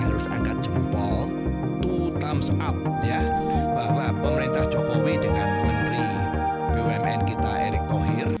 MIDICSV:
0, 0, Header, 1, 5, 480
1, 0, Start_track
1, 0, Tempo, 697674
1, 41, Time_signature, 4, 2, 24, 8
1, 5756, End_track
2, 0, Start_track
2, 0, Title_t, "Analog synth lead"
2, 0, Program_c, 0, 81
2, 1960, Note_on_c, 0, 79, 104
2, 2445, Note_on_c, 0, 77, 99
2, 2455, Note_off_c, 0, 79, 0
2, 2921, Note_off_c, 0, 77, 0
2, 2925, Note_on_c, 0, 75, 101
2, 3242, Note_off_c, 0, 75, 0
2, 3242, Note_on_c, 0, 74, 101
2, 3404, Note_on_c, 0, 72, 99
2, 3414, Note_off_c, 0, 74, 0
2, 3642, Note_off_c, 0, 72, 0
2, 3647, Note_on_c, 0, 80, 104
2, 3867, Note_off_c, 0, 80, 0
2, 3889, Note_on_c, 0, 80, 113
2, 4127, Note_on_c, 0, 79, 112
2, 4138, Note_off_c, 0, 80, 0
2, 4604, Note_on_c, 0, 77, 96
2, 4614, Note_off_c, 0, 79, 0
2, 4842, Note_on_c, 0, 79, 100
2, 4852, Note_off_c, 0, 77, 0
2, 5561, Note_off_c, 0, 79, 0
2, 5756, End_track
3, 0, Start_track
3, 0, Title_t, "Synth texture"
3, 0, Program_c, 1, 99
3, 0, Note_on_c, 1, 63, 82
3, 0, Note_on_c, 1, 86, 77
3, 5756, Note_off_c, 1, 63, 0
3, 5756, Note_off_c, 1, 86, 0
3, 5756, End_track
4, 0, Start_track
4, 0, Title_t, "Analog synth pad"
4, 0, Program_c, 2, 89
4, 0, Note_on_c, 2, 51, 84
4, 0, Note_on_c, 2, 55, 80
4, 0, Note_on_c, 2, 60, 80
4, 0, Note_on_c, 2, 65, 93
4, 1931, Note_off_c, 2, 65, 0
4, 1934, Note_off_c, 2, 60, 0
4, 1959, Note_on_c, 2, 58, 78
4, 1959, Note_on_c, 2, 70, 93
4, 5756, Note_off_c, 2, 51, 0
4, 5756, Note_off_c, 2, 55, 0
4, 5756, Note_off_c, 2, 58, 0
4, 5756, Note_off_c, 2, 70, 0
4, 5756, End_track
5, 0, Start_track
5, 0, Title_t, "Synth arpeggio sound"
5, 0, Program_c, 3, 84
5, 41, Note_on_c, 3, 36, 103
5, 127, Note_off_c, 3, 36, 0
5, 281, Note_on_c, 3, 36, 102
5, 315, Note_off_c, 3, 36, 0
5, 401, Note_on_c, 3, 48, 75
5, 435, Note_off_c, 3, 48, 0
5, 521, Note_on_c, 3, 48, 104
5, 555, Note_off_c, 3, 48, 0
5, 641, Note_on_c, 3, 41, 76
5, 699, Note_off_c, 3, 41, 0
5, 761, Note_on_c, 3, 36, 100
5, 847, Note_off_c, 3, 36, 0
5, 1003, Note_on_c, 3, 36, 98
5, 1036, Note_off_c, 3, 36, 0
5, 1121, Note_on_c, 3, 48, 78
5, 1156, Note_off_c, 3, 48, 0
5, 1243, Note_on_c, 3, 36, 80
5, 1300, Note_off_c, 3, 36, 0
5, 1363, Note_on_c, 3, 39, 76
5, 1448, Note_off_c, 3, 39, 0
5, 1482, Note_on_c, 3, 43, 101
5, 1516, Note_off_c, 3, 43, 0
5, 1602, Note_on_c, 3, 43, 74
5, 1688, Note_off_c, 3, 43, 0
5, 1721, Note_on_c, 3, 43, 98
5, 1808, Note_off_c, 3, 43, 0
5, 1842, Note_on_c, 3, 41, 77
5, 1899, Note_off_c, 3, 41, 0
5, 1963, Note_on_c, 3, 51, 101
5, 1997, Note_off_c, 3, 51, 0
5, 2083, Note_on_c, 3, 43, 75
5, 2140, Note_off_c, 3, 43, 0
5, 2200, Note_on_c, 3, 39, 100
5, 2287, Note_off_c, 3, 39, 0
5, 2440, Note_on_c, 3, 39, 97
5, 2475, Note_off_c, 3, 39, 0
5, 2561, Note_on_c, 3, 51, 76
5, 2595, Note_off_c, 3, 51, 0
5, 2680, Note_on_c, 3, 51, 99
5, 2715, Note_off_c, 3, 51, 0
5, 2800, Note_on_c, 3, 43, 75
5, 2858, Note_off_c, 3, 43, 0
5, 2919, Note_on_c, 3, 39, 100
5, 3007, Note_off_c, 3, 39, 0
5, 3160, Note_on_c, 3, 39, 104
5, 3195, Note_off_c, 3, 39, 0
5, 3280, Note_on_c, 3, 51, 76
5, 3315, Note_off_c, 3, 51, 0
5, 3399, Note_on_c, 3, 51, 96
5, 3435, Note_off_c, 3, 51, 0
5, 3520, Note_on_c, 3, 43, 77
5, 3578, Note_off_c, 3, 43, 0
5, 3640, Note_on_c, 3, 39, 98
5, 3727, Note_off_c, 3, 39, 0
5, 3878, Note_on_c, 3, 39, 105
5, 3914, Note_off_c, 3, 39, 0
5, 4000, Note_on_c, 3, 51, 77
5, 4035, Note_off_c, 3, 51, 0
5, 4117, Note_on_c, 3, 51, 99
5, 4154, Note_off_c, 3, 51, 0
5, 4239, Note_on_c, 3, 43, 75
5, 4298, Note_off_c, 3, 43, 0
5, 4359, Note_on_c, 3, 39, 106
5, 4447, Note_off_c, 3, 39, 0
5, 4598, Note_on_c, 3, 39, 101
5, 4634, Note_off_c, 3, 39, 0
5, 4720, Note_on_c, 3, 51, 74
5, 4755, Note_off_c, 3, 51, 0
5, 4841, Note_on_c, 3, 51, 102
5, 4876, Note_off_c, 3, 51, 0
5, 4962, Note_on_c, 3, 43, 79
5, 5019, Note_off_c, 3, 43, 0
5, 5082, Note_on_c, 3, 39, 103
5, 5168, Note_off_c, 3, 39, 0
5, 5322, Note_on_c, 3, 39, 98
5, 5356, Note_off_c, 3, 39, 0
5, 5443, Note_on_c, 3, 51, 76
5, 5476, Note_off_c, 3, 51, 0
5, 5561, Note_on_c, 3, 51, 100
5, 5596, Note_off_c, 3, 51, 0
5, 5681, Note_on_c, 3, 43, 75
5, 5739, Note_off_c, 3, 43, 0
5, 5756, End_track
0, 0, End_of_file